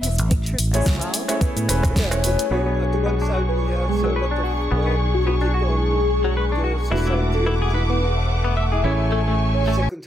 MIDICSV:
0, 0, Header, 1, 7, 480
1, 0, Start_track
1, 0, Tempo, 550459
1, 274, Time_signature, 4, 2, 24, 8
1, 8626, End_track
2, 0, Start_track
2, 0, Title_t, "Violin section"
2, 0, Program_c, 0, 48
2, 2188, Note_on_c, 0, 62, 64
2, 2188, Note_on_c, 0, 68, 68
2, 2188, Note_on_c, 0, 85, 78
2, 5996, Note_off_c, 0, 62, 0
2, 5996, Note_off_c, 0, 68, 0
2, 5996, Note_off_c, 0, 85, 0
2, 6031, Note_on_c, 0, 57, 71
2, 6033, Note_on_c, 0, 86, 78
2, 6035, Note_on_c, 0, 78, 66
2, 7697, Note_off_c, 0, 78, 0
2, 7697, Note_off_c, 0, 86, 0
2, 7712, Note_on_c, 0, 80, 64
2, 7712, Note_on_c, 0, 85, 77
2, 8626, Note_off_c, 0, 57, 0
2, 8626, Note_off_c, 0, 80, 0
2, 8626, Note_off_c, 0, 85, 0
2, 8626, End_track
3, 0, Start_track
3, 0, Title_t, "Soft synth lead"
3, 0, Program_c, 1, 80
3, 641, Note_on_c, 1, 73, 96
3, 781, Note_off_c, 1, 73, 0
3, 1231, Note_on_c, 1, 71, 90
3, 1317, Note_off_c, 1, 71, 0
3, 1359, Note_on_c, 1, 71, 75
3, 1432, Note_off_c, 1, 71, 0
3, 1836, Note_on_c, 1, 73, 91
3, 2189, Note_off_c, 1, 73, 0
3, 2560, Note_on_c, 1, 68, 87
3, 2701, Note_off_c, 1, 68, 0
3, 3040, Note_on_c, 1, 71, 84
3, 3181, Note_off_c, 1, 71, 0
3, 3389, Note_on_c, 1, 68, 90
3, 3548, Note_off_c, 1, 68, 0
3, 4483, Note_on_c, 1, 66, 86
3, 4554, Note_off_c, 1, 66, 0
3, 4586, Note_on_c, 1, 66, 74
3, 4675, Note_off_c, 1, 66, 0
3, 4959, Note_on_c, 1, 68, 92
3, 5629, Note_off_c, 1, 68, 0
3, 6404, Note_on_c, 1, 69, 88
3, 6543, Note_off_c, 1, 69, 0
3, 6883, Note_on_c, 1, 71, 87
3, 7022, Note_off_c, 1, 71, 0
3, 7609, Note_on_c, 1, 76, 88
3, 7745, Note_off_c, 1, 76, 0
3, 8322, Note_on_c, 1, 73, 88
3, 8462, Note_off_c, 1, 73, 0
3, 8626, End_track
4, 0, Start_track
4, 0, Title_t, "Grand piano"
4, 0, Program_c, 2, 0
4, 643, Note_on_c, 2, 57, 75
4, 647, Note_on_c, 2, 61, 67
4, 647, Note_on_c, 2, 64, 67
4, 650, Note_on_c, 2, 68, 69
4, 653, Note_on_c, 2, 73, 79
4, 1093, Note_off_c, 2, 57, 0
4, 1095, Note_off_c, 2, 61, 0
4, 1095, Note_off_c, 2, 64, 0
4, 1096, Note_off_c, 2, 68, 0
4, 1098, Note_off_c, 2, 73, 0
4, 1123, Note_on_c, 2, 57, 74
4, 1123, Note_on_c, 2, 61, 69
4, 1125, Note_on_c, 2, 64, 68
4, 1127, Note_on_c, 2, 68, 68
4, 1131, Note_on_c, 2, 73, 82
4, 1206, Note_off_c, 2, 57, 0
4, 1206, Note_off_c, 2, 61, 0
4, 1208, Note_off_c, 2, 64, 0
4, 1208, Note_off_c, 2, 68, 0
4, 1210, Note_off_c, 2, 73, 0
4, 1232, Note_on_c, 2, 57, 82
4, 1234, Note_on_c, 2, 64, 73
4, 1238, Note_on_c, 2, 68, 75
4, 1240, Note_on_c, 2, 73, 89
4, 1451, Note_off_c, 2, 57, 0
4, 1452, Note_off_c, 2, 64, 0
4, 1454, Note_off_c, 2, 68, 0
4, 1455, Note_off_c, 2, 73, 0
4, 1470, Note_on_c, 2, 57, 95
4, 1473, Note_on_c, 2, 61, 87
4, 1475, Note_on_c, 2, 64, 87
4, 1476, Note_on_c, 2, 68, 88
4, 1479, Note_on_c, 2, 71, 104
4, 1813, Note_off_c, 2, 57, 0
4, 1814, Note_off_c, 2, 61, 0
4, 1815, Note_off_c, 2, 64, 0
4, 1815, Note_off_c, 2, 68, 0
4, 1817, Note_off_c, 2, 71, 0
4, 1841, Note_on_c, 2, 57, 75
4, 1842, Note_on_c, 2, 61, 68
4, 1845, Note_on_c, 2, 64, 67
4, 1845, Note_on_c, 2, 68, 67
4, 1849, Note_on_c, 2, 73, 82
4, 1925, Note_off_c, 2, 57, 0
4, 1926, Note_off_c, 2, 61, 0
4, 1927, Note_off_c, 2, 64, 0
4, 1927, Note_off_c, 2, 68, 0
4, 1929, Note_off_c, 2, 73, 0
4, 1945, Note_on_c, 2, 57, 81
4, 1948, Note_on_c, 2, 61, 73
4, 1949, Note_on_c, 2, 64, 73
4, 1951, Note_on_c, 2, 68, 74
4, 1955, Note_on_c, 2, 71, 87
4, 2129, Note_off_c, 2, 57, 0
4, 2131, Note_off_c, 2, 61, 0
4, 2132, Note_off_c, 2, 64, 0
4, 2133, Note_off_c, 2, 68, 0
4, 2134, Note_off_c, 2, 71, 0
4, 2184, Note_on_c, 2, 59, 68
4, 2188, Note_on_c, 2, 62, 60
4, 2193, Note_on_c, 2, 66, 60
4, 2197, Note_on_c, 2, 68, 60
4, 2202, Note_on_c, 2, 73, 75
4, 6003, Note_off_c, 2, 59, 0
4, 6005, Note_off_c, 2, 62, 0
4, 6008, Note_off_c, 2, 66, 0
4, 6009, Note_off_c, 2, 68, 0
4, 6012, Note_off_c, 2, 73, 0
4, 6022, Note_on_c, 2, 57, 68
4, 6027, Note_on_c, 2, 62, 63
4, 6031, Note_on_c, 2, 64, 62
4, 6035, Note_on_c, 2, 66, 65
4, 6039, Note_on_c, 2, 71, 76
4, 7682, Note_off_c, 2, 57, 0
4, 7684, Note_off_c, 2, 62, 0
4, 7687, Note_off_c, 2, 64, 0
4, 7688, Note_off_c, 2, 66, 0
4, 7691, Note_off_c, 2, 71, 0
4, 7705, Note_on_c, 2, 57, 70
4, 7706, Note_on_c, 2, 61, 63
4, 7711, Note_on_c, 2, 64, 62
4, 7717, Note_on_c, 2, 68, 61
4, 7721, Note_on_c, 2, 73, 75
4, 8626, Note_off_c, 2, 57, 0
4, 8626, Note_off_c, 2, 61, 0
4, 8626, Note_off_c, 2, 64, 0
4, 8626, Note_off_c, 2, 68, 0
4, 8626, Note_off_c, 2, 73, 0
4, 8626, End_track
5, 0, Start_track
5, 0, Title_t, "Clean electric guitar"
5, 0, Program_c, 3, 27
5, 2193, Note_on_c, 3, 59, 86
5, 2260, Note_off_c, 3, 59, 0
5, 2321, Note_on_c, 3, 59, 66
5, 2377, Note_off_c, 3, 59, 0
5, 2668, Note_on_c, 3, 59, 70
5, 2737, Note_off_c, 3, 59, 0
5, 2804, Note_on_c, 3, 62, 67
5, 2886, Note_off_c, 3, 62, 0
5, 2912, Note_on_c, 3, 66, 66
5, 2979, Note_off_c, 3, 66, 0
5, 3523, Note_on_c, 3, 54, 66
5, 3605, Note_off_c, 3, 54, 0
5, 3628, Note_on_c, 3, 71, 76
5, 3697, Note_off_c, 3, 71, 0
5, 3760, Note_on_c, 3, 62, 67
5, 3844, Note_off_c, 3, 62, 0
5, 3868, Note_on_c, 3, 66, 66
5, 3937, Note_off_c, 3, 66, 0
5, 4111, Note_on_c, 3, 59, 87
5, 4179, Note_off_c, 3, 59, 0
5, 4240, Note_on_c, 3, 59, 69
5, 4297, Note_off_c, 3, 59, 0
5, 4594, Note_on_c, 3, 59, 73
5, 4660, Note_off_c, 3, 59, 0
5, 4721, Note_on_c, 3, 62, 66
5, 4804, Note_off_c, 3, 62, 0
5, 4831, Note_on_c, 3, 66, 68
5, 4899, Note_off_c, 3, 66, 0
5, 5445, Note_on_c, 3, 54, 66
5, 5526, Note_off_c, 3, 54, 0
5, 5554, Note_on_c, 3, 71, 74
5, 5620, Note_off_c, 3, 71, 0
5, 5684, Note_on_c, 3, 62, 66
5, 5766, Note_off_c, 3, 62, 0
5, 5789, Note_on_c, 3, 66, 68
5, 5857, Note_off_c, 3, 66, 0
5, 6030, Note_on_c, 3, 64, 87
5, 6098, Note_off_c, 3, 64, 0
5, 6161, Note_on_c, 3, 64, 66
5, 6218, Note_off_c, 3, 64, 0
5, 6509, Note_on_c, 3, 64, 73
5, 6577, Note_off_c, 3, 64, 0
5, 6642, Note_on_c, 3, 68, 67
5, 6725, Note_off_c, 3, 68, 0
5, 6752, Note_on_c, 3, 71, 67
5, 6819, Note_off_c, 3, 71, 0
5, 7363, Note_on_c, 3, 59, 66
5, 7445, Note_off_c, 3, 59, 0
5, 7472, Note_on_c, 3, 76, 76
5, 7539, Note_off_c, 3, 76, 0
5, 7603, Note_on_c, 3, 68, 66
5, 7685, Note_off_c, 3, 68, 0
5, 7709, Note_on_c, 3, 64, 67
5, 7778, Note_off_c, 3, 64, 0
5, 7952, Note_on_c, 3, 57, 86
5, 8019, Note_off_c, 3, 57, 0
5, 8088, Note_on_c, 3, 57, 68
5, 8141, Note_off_c, 3, 57, 0
5, 8438, Note_on_c, 3, 57, 73
5, 8502, Note_off_c, 3, 57, 0
5, 8566, Note_on_c, 3, 61, 66
5, 8626, Note_off_c, 3, 61, 0
5, 8626, End_track
6, 0, Start_track
6, 0, Title_t, "Fingered electric bass"
6, 0, Program_c, 4, 33
6, 0, Note_on_c, 4, 28, 76
6, 165, Note_off_c, 4, 28, 0
6, 165, Note_on_c, 4, 33, 93
6, 256, Note_off_c, 4, 33, 0
6, 272, Note_on_c, 4, 33, 98
6, 478, Note_off_c, 4, 33, 0
6, 510, Note_on_c, 4, 33, 77
6, 717, Note_off_c, 4, 33, 0
6, 1362, Note_on_c, 4, 45, 83
6, 1454, Note_off_c, 4, 45, 0
6, 1471, Note_on_c, 4, 28, 76
6, 2051, Note_off_c, 4, 28, 0
6, 2185, Note_on_c, 4, 35, 76
6, 4088, Note_off_c, 4, 35, 0
6, 4111, Note_on_c, 4, 35, 77
6, 6011, Note_off_c, 4, 35, 0
6, 6030, Note_on_c, 4, 28, 79
6, 7690, Note_off_c, 4, 28, 0
6, 7708, Note_on_c, 4, 33, 81
6, 8626, Note_off_c, 4, 33, 0
6, 8626, End_track
7, 0, Start_track
7, 0, Title_t, "Drums"
7, 29, Note_on_c, 9, 46, 84
7, 32, Note_on_c, 9, 82, 80
7, 116, Note_off_c, 9, 46, 0
7, 119, Note_off_c, 9, 82, 0
7, 161, Note_on_c, 9, 42, 55
7, 164, Note_on_c, 9, 82, 36
7, 248, Note_off_c, 9, 42, 0
7, 251, Note_off_c, 9, 82, 0
7, 270, Note_on_c, 9, 42, 54
7, 271, Note_on_c, 9, 36, 110
7, 273, Note_on_c, 9, 82, 44
7, 357, Note_off_c, 9, 42, 0
7, 359, Note_off_c, 9, 36, 0
7, 360, Note_off_c, 9, 82, 0
7, 404, Note_on_c, 9, 42, 26
7, 407, Note_on_c, 9, 82, 31
7, 491, Note_off_c, 9, 42, 0
7, 495, Note_off_c, 9, 82, 0
7, 510, Note_on_c, 9, 46, 95
7, 513, Note_on_c, 9, 82, 78
7, 597, Note_off_c, 9, 46, 0
7, 600, Note_off_c, 9, 82, 0
7, 643, Note_on_c, 9, 42, 54
7, 647, Note_on_c, 9, 82, 34
7, 731, Note_off_c, 9, 42, 0
7, 734, Note_off_c, 9, 82, 0
7, 750, Note_on_c, 9, 36, 112
7, 751, Note_on_c, 9, 42, 54
7, 753, Note_on_c, 9, 38, 117
7, 754, Note_on_c, 9, 82, 46
7, 838, Note_off_c, 9, 36, 0
7, 838, Note_off_c, 9, 42, 0
7, 841, Note_off_c, 9, 38, 0
7, 841, Note_off_c, 9, 82, 0
7, 884, Note_on_c, 9, 42, 26
7, 887, Note_on_c, 9, 82, 32
7, 971, Note_off_c, 9, 42, 0
7, 974, Note_off_c, 9, 82, 0
7, 991, Note_on_c, 9, 46, 85
7, 994, Note_on_c, 9, 82, 79
7, 1078, Note_off_c, 9, 46, 0
7, 1082, Note_off_c, 9, 82, 0
7, 1119, Note_on_c, 9, 56, 61
7, 1124, Note_on_c, 9, 42, 53
7, 1128, Note_on_c, 9, 82, 34
7, 1207, Note_off_c, 9, 56, 0
7, 1212, Note_off_c, 9, 42, 0
7, 1215, Note_off_c, 9, 82, 0
7, 1231, Note_on_c, 9, 36, 112
7, 1232, Note_on_c, 9, 42, 51
7, 1235, Note_on_c, 9, 82, 44
7, 1318, Note_off_c, 9, 36, 0
7, 1319, Note_off_c, 9, 42, 0
7, 1323, Note_off_c, 9, 82, 0
7, 1366, Note_on_c, 9, 42, 27
7, 1369, Note_on_c, 9, 82, 32
7, 1453, Note_off_c, 9, 42, 0
7, 1456, Note_off_c, 9, 82, 0
7, 1470, Note_on_c, 9, 56, 54
7, 1475, Note_on_c, 9, 46, 100
7, 1478, Note_on_c, 9, 82, 78
7, 1557, Note_off_c, 9, 56, 0
7, 1562, Note_off_c, 9, 46, 0
7, 1565, Note_off_c, 9, 82, 0
7, 1598, Note_on_c, 9, 56, 80
7, 1602, Note_on_c, 9, 36, 58
7, 1609, Note_on_c, 9, 42, 53
7, 1613, Note_on_c, 9, 82, 34
7, 1686, Note_off_c, 9, 56, 0
7, 1689, Note_off_c, 9, 36, 0
7, 1697, Note_off_c, 9, 42, 0
7, 1700, Note_off_c, 9, 82, 0
7, 1709, Note_on_c, 9, 36, 111
7, 1713, Note_on_c, 9, 42, 54
7, 1716, Note_on_c, 9, 38, 115
7, 1716, Note_on_c, 9, 82, 46
7, 1796, Note_off_c, 9, 36, 0
7, 1800, Note_off_c, 9, 42, 0
7, 1803, Note_off_c, 9, 38, 0
7, 1803, Note_off_c, 9, 82, 0
7, 1842, Note_on_c, 9, 56, 86
7, 1847, Note_on_c, 9, 42, 27
7, 1850, Note_on_c, 9, 82, 31
7, 1929, Note_off_c, 9, 56, 0
7, 1935, Note_off_c, 9, 42, 0
7, 1938, Note_off_c, 9, 82, 0
7, 1952, Note_on_c, 9, 46, 86
7, 1955, Note_on_c, 9, 82, 78
7, 2039, Note_off_c, 9, 46, 0
7, 2042, Note_off_c, 9, 82, 0
7, 2086, Note_on_c, 9, 42, 56
7, 2089, Note_on_c, 9, 82, 35
7, 2173, Note_off_c, 9, 42, 0
7, 2176, Note_off_c, 9, 82, 0
7, 2193, Note_on_c, 9, 42, 48
7, 2280, Note_off_c, 9, 42, 0
7, 2328, Note_on_c, 9, 42, 23
7, 2415, Note_off_c, 9, 42, 0
7, 2434, Note_on_c, 9, 42, 82
7, 2521, Note_off_c, 9, 42, 0
7, 2566, Note_on_c, 9, 42, 47
7, 2653, Note_off_c, 9, 42, 0
7, 2673, Note_on_c, 9, 42, 47
7, 2760, Note_off_c, 9, 42, 0
7, 2805, Note_on_c, 9, 42, 23
7, 2892, Note_off_c, 9, 42, 0
7, 2913, Note_on_c, 9, 42, 84
7, 3001, Note_off_c, 9, 42, 0
7, 3048, Note_on_c, 9, 42, 47
7, 3135, Note_off_c, 9, 42, 0
7, 3153, Note_on_c, 9, 42, 47
7, 3240, Note_off_c, 9, 42, 0
7, 3286, Note_on_c, 9, 42, 24
7, 3374, Note_off_c, 9, 42, 0
7, 3395, Note_on_c, 9, 42, 85
7, 3482, Note_off_c, 9, 42, 0
7, 3527, Note_on_c, 9, 42, 48
7, 3615, Note_off_c, 9, 42, 0
7, 3634, Note_on_c, 9, 42, 47
7, 3721, Note_off_c, 9, 42, 0
7, 3873, Note_on_c, 9, 42, 83
7, 3961, Note_off_c, 9, 42, 0
7, 4007, Note_on_c, 9, 42, 50
7, 4094, Note_off_c, 9, 42, 0
7, 4351, Note_on_c, 9, 42, 78
7, 4438, Note_off_c, 9, 42, 0
7, 4483, Note_on_c, 9, 42, 46
7, 4570, Note_off_c, 9, 42, 0
7, 4590, Note_on_c, 9, 42, 47
7, 4677, Note_off_c, 9, 42, 0
7, 4833, Note_on_c, 9, 42, 80
7, 4920, Note_off_c, 9, 42, 0
7, 4965, Note_on_c, 9, 42, 48
7, 5052, Note_off_c, 9, 42, 0
7, 5075, Note_on_c, 9, 42, 46
7, 5162, Note_off_c, 9, 42, 0
7, 5208, Note_on_c, 9, 42, 24
7, 5295, Note_off_c, 9, 42, 0
7, 5316, Note_on_c, 9, 42, 81
7, 5403, Note_off_c, 9, 42, 0
7, 5450, Note_on_c, 9, 42, 45
7, 5537, Note_off_c, 9, 42, 0
7, 5558, Note_on_c, 9, 42, 46
7, 5645, Note_off_c, 9, 42, 0
7, 5797, Note_on_c, 9, 42, 80
7, 5884, Note_off_c, 9, 42, 0
7, 5930, Note_on_c, 9, 42, 49
7, 6018, Note_off_c, 9, 42, 0
7, 6036, Note_on_c, 9, 42, 45
7, 6123, Note_off_c, 9, 42, 0
7, 6276, Note_on_c, 9, 42, 79
7, 6363, Note_off_c, 9, 42, 0
7, 6406, Note_on_c, 9, 42, 44
7, 6493, Note_off_c, 9, 42, 0
7, 6754, Note_on_c, 9, 42, 78
7, 6841, Note_off_c, 9, 42, 0
7, 6993, Note_on_c, 9, 42, 44
7, 7080, Note_off_c, 9, 42, 0
7, 7233, Note_on_c, 9, 42, 79
7, 7320, Note_off_c, 9, 42, 0
7, 7475, Note_on_c, 9, 42, 45
7, 7562, Note_off_c, 9, 42, 0
7, 7714, Note_on_c, 9, 42, 78
7, 7802, Note_off_c, 9, 42, 0
7, 7848, Note_on_c, 9, 42, 46
7, 7936, Note_off_c, 9, 42, 0
7, 8194, Note_on_c, 9, 42, 76
7, 8281, Note_off_c, 9, 42, 0
7, 8325, Note_on_c, 9, 42, 43
7, 8412, Note_off_c, 9, 42, 0
7, 8436, Note_on_c, 9, 42, 43
7, 8523, Note_off_c, 9, 42, 0
7, 8568, Note_on_c, 9, 42, 22
7, 8626, Note_off_c, 9, 42, 0
7, 8626, End_track
0, 0, End_of_file